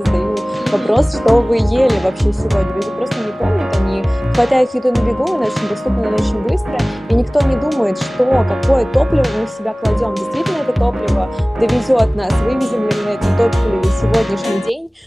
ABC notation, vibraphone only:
X:1
M:4/4
L:1/16
Q:"Swing 16ths" 1/4=98
K:Gblyd
V:1 name="Vibraphone"
[cc']4 [ee']3 [cc'] [Bb]2 [Aa]3 z3 | [dd']4 [ee']3 [dd'] [Bb]2 [dd']6 | [cc']4 [ee']3 [cc'] [Bb]2 [Aa]3 z3 | [dd']4 [ee']3 [dd'] [Bb]2 [dd']6 |
[cc']4 [ee']3 [cc'] [Bb]2 [Aa]3 z3 | [dd']4 [ee']3 [dd'] [Bb]2 [dd']6 |]